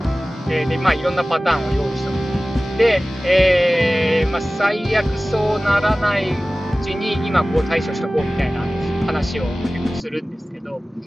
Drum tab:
SD |----o-------o---|------------o---|----o---------oo|
T2 |-----------oo---|--o----o----o---|-----------o----|
FT |o-oo-o--o-oo--o-|o-oo-o--o--o--o-|o-oo-o--o-oo----|
BD |o---o---o---o---|o---o---o---o---|o---o---o---oo--|